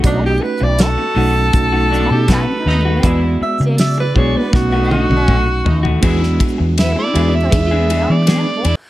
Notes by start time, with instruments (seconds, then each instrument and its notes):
0.03 fingered electric bass B1, horn section A3 B3 D#4, reed electric piano A3 C#4 D#4 F#4, tenor saxophone D4, kick, closed hi-hat
0.24 tenor saxophone G4, muted clean electric guitar stroke
0.42 tenor saxophone B4, muted clean electric guitar stroke
0.60 fingered electric bass B1, tenor saxophone D5, muted clean electric guitar stroke
0.78 horn section A3 B3 F#4, tenor saxophone A4, snare, closed hi-hat
0.98 muted clean electric guitar stroke
1.15 fingered electric bass B1, clean electric guitar F#3 A3 D#4 F#4, reed electric piano A3 C#4 D#4 F#4
1.35 muted clean electric guitar stroke
1.53 fingered electric bass B1, reed electric piano A3 C#4 D#4 F#4, muted clean electric guitar stroke, kick, closed hi-hat
1.72 clean electric guitar F#3 A3 D#4 F#4
1.91 clean electric guitar F#3 A3 D#4 F#4, harmonica D4
2.10 fingered electric bass B2, harmonica G4
2.28 clean electric guitar F#3 A3 D#4 F#4, harmonica B4, kick, snare, closed hi-hat
2.48 muted clean electric guitar stroke
2.65 fingered electric bass D#2, horn section A3 B3 D#4, muted clean electric guitar stroke
2.85 clean electric guitar A3 D#4 F#4
3.02 fingered electric bass E2, clean electric guitar E3 B3 D4 G#4, reed electric piano G#3 B3 F#4 D5, horn section G#3 D4 E4, kick, closed hi-hat
3.23 muted clean electric guitar stroke
3.41 tenor saxophone E5, muted fingered electric bass stroke, muted clean electric guitar stroke
3.60 fingered electric bass C#3, muted clean electric guitar stroke
3.77 horn section G#3 E4 D5, tenor saxophone E5, snare, closed hi-hat
3.98 tenor saxophone B4, muted clean electric guitar stroke
4.14 fingered electric bass B1, clean electric guitar E3 B3 D4 G#4, reed electric piano G#3 B3 D4 F#4, tenor saxophone C#5, kick
4.35 tenor saxophone B4, muted clean electric guitar stroke
4.52 fingered electric bass B1, reed electric piano A3 C#4 D#4 F#4, horn section A3 B3 D#4, tenor saxophone F#4, muted clean electric guitar stroke, kick, snare
4.72 clean electric guitar F#3 A3 D#4 F#4
4.90 clean electric guitar F#3 A3 D#4 F#4, tenor saxophone F#4, high tom
5.10 fingered electric bass B1, high tom
5.27 clean electric guitar F#3 A3 D#4 F#4, kick, mid tom
5.47 muted clean electric guitar stroke
5.64 fingered electric bass D#2, horn section A3 B3 D#4, muted clean electric guitar stroke, floor tom
5.83 clean electric guitar A3 D#4 F#4, floor tom
6.01 fingered electric bass E2, clean electric guitar E3 B3 D4 G#4, reed electric piano G#3 B3 D4 F#4, horn section G#3 D4 E4, kick, ride
6.21 muted clean electric guitar stroke, snare
6.39 muted clean electric guitar stroke, kick, ride
6.58 fingered electric bass E2, muted clean electric guitar stroke
6.77 horn section G#3 D4 E4, harmonica E5, snare, ride
6.96 harmonica D5, muted clean electric guitar stroke
7.14 fingered electric bass E2, clean electric guitar E3 B3 D4 G#4, reed electric piano G#3 B3 D4 F#4, ride
7.34 harmonica E5, muted clean electric guitar stroke
7.50 fingered electric bass E2, reed electric piano G#3 B3 D4 G#4, muted clean electric guitar stroke, kick, ride
7.71 clean electric guitar E3 B3 D4 G#4
7.90 clean electric guitar E3 B3 D4 G#4, ride
8.09 fingered electric bass E3, harmonica D5
8.26 clean electric guitar E3 B3 D4 G#4, snare, ride
8.47 muted clean electric guitar stroke
8.64 fingered electric bass E2, horn section G#3 D4 E4, muted clean electric guitar stroke, ride